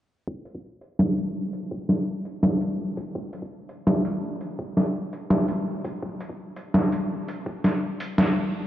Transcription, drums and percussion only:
0.28 kick loud
0.45 closed hi-hat medium
0.55 kick medium
0.81 closed hi-hat medium
0.99 snare loud
1.17 closed hi-hat medium
1.53 closed hi-hat medium
1.71 kick loud
1.89 snare medium
1.89 closed hi-hat medium
2.25 closed hi-hat medium
2.43 snare loud
2.61 closed hi-hat medium
2.97 kick loud
2.97 closed hi-hat medium
3.15 kick loud
3.33 closed hi-hat medium
3.42 kick medium
3.69 closed hi-hat medium
3.87 snare loud
4.05 closed hi-hat medium
4.41 closed hi-hat medium
4.59 kick loud
4.77 snare medium
4.77 closed hi-hat medium
5.13 closed hi-hat medium
5.30 snare loud
5.48 closed hi-hat medium
5.85 kick loud
5.85 closed hi-hat medium
6.03 kick loud
6.20 closed hi-hat medium
6.29 kick medium
6.56 closed hi-hat medium
6.74 snare loud
6.92 closed hi-hat medium
7.28 closed hi-hat medium
7.46 kick loud
7.64 snare medium
7.64 closed hi-hat medium
8.00 closed hi-hat medium
8.18 snare loud

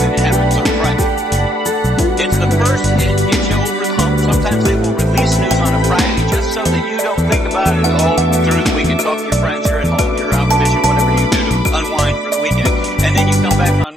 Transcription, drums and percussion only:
0.17 open hi-hat soft
0.32 shaker medium
0.51 open hi-hat soft
0.51 shaker soft
0.65 kick loud
0.65 snare medium
0.65 open hi-hat medium
0.65 shaker soft
0.84 open hi-hat soft
0.84 shaker soft
0.99 kick loud
0.99 shaker medium
1.18 shaker soft
1.32 open hi-hat medium
1.32 shaker soft
1.66 shaker medium
1.85 shaker soft
1.99 kick loud
1.99 open hi-hat medium
1.99 shaker soft
2.17 open hi-hat soft
2.32 shaker medium
2.51 open hi-hat soft
2.51 shaker soft
2.65 open hi-hat medium
2.65 shaker soft
2.84 open hi-hat soft
2.99 kick medium
2.99 shaker medium
3.18 open hi-hat soft
3.18 shaker soft
3.32 kick loud
3.32 snare medium
3.32 open hi-hat medium
3.32 shaker soft
3.51 open hi-hat soft
3.51 shaker soft
3.66 shaker medium
3.84 open hi-hat soft
3.84 shaker soft
3.99 open hi-hat medium
3.99 shaker soft
4.18 shaker soft
4.32 kick medium
4.32 shaker medium
4.51 shaker soft
4.65 kick loud
4.65 open hi-hat medium
4.65 shaker soft
4.84 open hi-hat soft
4.99 shaker medium
5.17 open hi-hat soft
5.17 shaker soft
5.32 open hi-hat medium
5.32 shaker soft
5.51 open hi-hat soft
5.66 shaker medium
5.84 open hi-hat soft
5.84 shaker soft
5.99 kick loud
5.99 snare medium
5.99 open hi-hat medium
5.99 shaker soft
6.17 open hi-hat soft
6.17 shaker soft
6.32 kick loud
6.32 shaker medium
6.51 shaker soft
6.65 open hi-hat medium
6.65 shaker soft
6.99 shaker medium
7.18 shaker soft
7.32 kick loud
7.32 open hi-hat medium
7.32 shaker soft
7.51 open hi-hat soft
7.66 shaker medium
7.84 open hi-hat soft
7.84 shaker soft
7.99 open hi-hat medium
7.99 shaker soft
8.18 open hi-hat soft
8.33 shaker medium
8.51 open hi-hat soft
8.51 shaker soft
8.65 kick loud
8.65 snare medium
8.65 open hi-hat medium
8.65 shaker soft
8.84 open hi-hat soft
8.84 shaker soft
8.99 shaker medium
9.18 shaker soft
9.32 open hi-hat medium
9.32 shaker soft
9.65 kick medium
9.65 shaker medium
9.85 shaker soft
9.99 kick loud
9.99 open hi-hat medium
9.99 shaker soft
10.18 open hi-hat soft
10.33 shaker medium
10.51 open hi-hat soft
10.51 shaker soft
10.65 open hi-hat medium
10.65 shaker soft
10.84 open hi-hat soft
10.99 shaker medium
11.18 open hi-hat soft
11.18 shaker soft
11.32 kick loud
11.32 snare medium
11.32 open hi-hat medium
11.32 shaker soft
11.51 open hi-hat soft
11.51 shaker soft
11.65 kick loud
11.65 shaker medium
11.85 shaker soft
11.99 open hi-hat medium
11.99 shaker soft
12.33 shaker medium
12.51 shaker soft
12.65 kick loud
12.65 open hi-hat medium
12.65 shaker soft
12.84 open hi-hat soft
12.99 shaker medium
13.17 open hi-hat soft
13.17 shaker soft
13.32 open hi-hat medium
13.32 shaker soft
13.51 open hi-hat soft
13.51 shaker soft
13.66 shaker medium

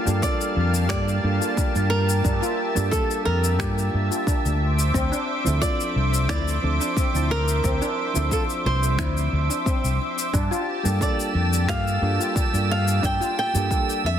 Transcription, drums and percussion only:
0.07 cabasa medium
0.22 kick loud
0.22 cabasa medium
0.41 cabasa soft
0.75 cabasa medium
0.90 finger snap medium
0.90 kick loud
0.90 cabasa medium
1.08 cabasa soft
1.42 cabasa medium
1.57 kick loud
1.57 cabasa medium
1.76 cabasa soft
2.10 cabasa medium
2.25 kick loud
2.25 cabasa medium
2.43 cabasa soft
2.77 cabasa medium
2.92 kick loud
2.92 cabasa medium
3.11 cabasa soft
3.44 cabasa medium
3.60 finger snap medium
3.60 kick loud
3.60 cabasa medium
3.78 cabasa soft
4.12 cabasa medium
4.27 kick loud
4.27 cabasa medium
4.46 cabasa soft
4.79 cabasa medium
4.94 kick loud
4.94 cabasa medium
5.13 cabasa soft
5.47 cabasa medium
5.62 kick loud
5.62 cabasa medium
5.81 cabasa soft
6.14 cabasa medium
6.29 finger snap medium
6.29 kick loud
6.29 cabasa medium
6.48 cabasa soft
6.81 cabasa medium
6.97 kick loud
6.97 cabasa medium
7.15 cabasa soft
7.49 cabasa medium
7.64 kick loud
7.64 cabasa medium
7.82 cabasa soft
8.16 cabasa medium
8.31 kick loud
8.31 cabasa medium
8.50 cabasa soft
8.83 cabasa medium
8.99 finger snap medium
8.99 kick medium
8.99 cabasa medium
9.17 cabasa soft
9.51 cabasa medium
9.66 kick loud
9.66 cabasa medium
9.85 cabasa soft
10.19 cabasa medium
10.34 kick loud
10.34 cabasa medium
10.53 cabasa soft
10.86 cabasa medium
11.01 kick medium
11.01 cabasa medium
11.20 cabasa soft
11.53 cabasa medium
11.68 finger snap medium
11.68 kick loud
11.68 cabasa medium
11.87 cabasa soft
12.21 cabasa medium
12.36 kick loud
12.36 cabasa medium
12.54 cabasa soft
12.88 cabasa medium
13.03 kick loud
13.03 cabasa medium
13.22 cabasa soft
13.55 cabasa medium
13.71 kick loud
13.71 cabasa medium
13.90 cabasa soft

